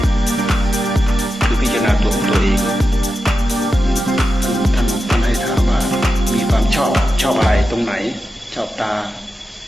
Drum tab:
HH |--o-o-o---o---o-|--o---oo--o---o-|--o-o-o---o---o-|--o---oo--o---o-|
SH |x-xxx-xxxxxxxxxx|x-xxx-xxxxxxxxxx|x-xxx-xxxxxxxxxx|x-xxxxxxxxxxxxxx|
CP |----x----x--x---|---xx-------x---|----x----x--x---|---xx-------x---|
SD |----------------|----------------|----------------|----------------|
BD |o---o---o---o---|o---o---o---o---|o---o---o---o---|o---o---o---o---|

HH |----------------|
SH |----------------|
CP |x---------------|
SD |o---------------|
BD |o---------------|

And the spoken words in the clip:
คือพิจารณาตัวของตัวเองท่านท่านท่านให้ถามว่ามีความชอบชอบอะไรตรงไหนชอบตา